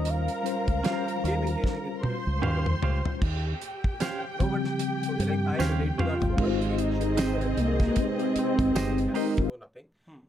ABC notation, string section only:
X:1
M:4/4
L:1/8
Q:"Swing 16ths" 1/4=76
K:Ebmix
V:1 name="String section"
[Bb]4- [Bb] [cc']3 | [Gg]8 | [CAe]8 |]